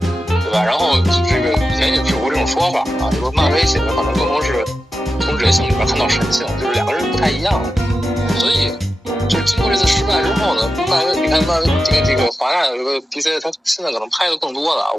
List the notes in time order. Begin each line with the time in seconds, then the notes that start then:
Already playing: C4 F4 G#4
0.01 snare, closed hi-hat
0.27 F2 F3 C4 F4 G#4 A#4, closed hi-hat
0.41 closed hi-hat
0.53 F3, closed hi-hat
0.79 F3 C4 F4 G#4, muted fingered electric bass stroke, closed hi-hat
0.92 F2, closed hi-hat
1.05 F4, snare, closed hi-hat
1.30 A#2 F3 C4 D#4 F4 G#4, kick, closed hi-hat
1.44 muted fingered electric bass stroke, snare
1.56 C2 C4 D#4 G4, kick, closed hi-hat
1.61 C4
1.70 kick, closed hi-hat
1.82 G3 C4 D#4 G4, closed hi-hat
1.95 C2 C4 D#4 G4, closed hi-hat
2.08 snare, closed hi-hat
2.34 C2 G3 C4 D#4 G4, closed hi-hat
2.48 closed hi-hat
2.60 C3, closed hi-hat
2.73 closed hi-hat
2.84 G3 C4 D#4 G4, muted fingered electric bass stroke, snare, closed hi-hat
2.99 C2, closed hi-hat
3.11 snare, closed hi-hat
3.25 closed hi-hat
3.37 F2 G3 C4 D#4 G4, kick, closed hi-hat
3.41 F4
3.50 G4, closed hi-hat
3.61 C2 C4 D#4 G4, kick, closed hi-hat
3.76 A#4, kick, closed hi-hat
3.89 G3 C4 D#4 G4 C5, closed hi-hat
4.01 C2 C4 D#4 F4, closed hi-hat
4.15 C5, snare, closed hi-hat
4.40 C2 G3 C4 D#4 G4, closed hi-hat
4.54 closed hi-hat
4.66 C3, closed hi-hat
4.92 G3 C4 D#4 G4, muted fingered electric bass stroke, closed hi-hat
5.06 C2, snare, closed hi-hat
5.19 A#4, snare
5.32 high tom
5.43 F2 G3 C4 D#4 G4, mid tom
5.58 floor tom
5.69 G#1 A#3 C4 F#4 G#4, kick, closed hi-hat, crash
5.83 kick, closed hi-hat
5.96 F#3 C4 D#4 F#4 G#4, closed hi-hat
6.09 G#1 C4 F#4 G#4 A#4, closed hi-hat
6.21 snare, closed hi-hat
6.47 G#1 F#3 C4 D#4 G#4, closed hi-hat
6.61 G#4, closed hi-hat
6.74 G#2, closed hi-hat
6.87 closed hi-hat
6.99 F#3 A#3 C4 D#4 F#4 G#4, muted fingered electric bass stroke, snare, closed hi-hat
7.03 F#4
7.13 G#1, closed hi-hat
7.25 snare, closed hi-hat
7.39 closed hi-hat
7.50 C2 F#3 A#3 C4 D#4 F#4 G#4, kick, closed hi-hat
7.64 muted fingered electric bass stroke, closed hi-hat
7.76 G1 A#3 B3 F4 A#4, kick, closed hi-hat
7.90 kick, closed hi-hat
8.02 F3 B3 D4 F4 A#4, closed hi-hat
8.16 G1 F4 A#4, closed hi-hat
8.29 snare, closed hi-hat
8.54 G1 F3 B3 D4 A#4, closed hi-hat
8.68 closed hi-hat
8.81 G2, closed hi-hat
9.05 F3 A#3 B3 D4 G4 A#4, muted fingered electric bass stroke, closed hi-hat
9.19 G1, closed hi-hat
9.32 A#4, snare, closed hi-hat
9.57 B1 F3 A#3 B3 D4 F4 A#4, kick, closed hi-hat
9.61 G4
9.83 C2 C4 D#4 G4, kick, closed hi-hat
9.97 kick, closed hi-hat
10.09 C4 D#4 G4, closed hi-hat
10.23 C2 C4 D#4 G4 A#4, closed hi-hat
10.36 snare, closed hi-hat
10.61 C2 C4 D#4 G4, closed hi-hat
10.75 G4, closed hi-hat
10.87 C3, closed hi-hat
11.00 closed hi-hat
11.13 C4 D#4 G4, muted fingered electric bass stroke, closed hi-hat
11.27 C2, closed hi-hat
11.40 snare, closed hi-hat
11.53 closed hi-hat
11.65 F2 C4 D#4 G4 A#4 D#5, kick, closed hi-hat
11.78 muted fingered electric bass stroke, closed hi-hat
11.91 G1 B3 F4 A#4 D#5, kick, closed hi-hat
12.04 kick, closed hi-hat
12.16 F3 B3 D4 F4 A#4 D5 G5, closed hi-hat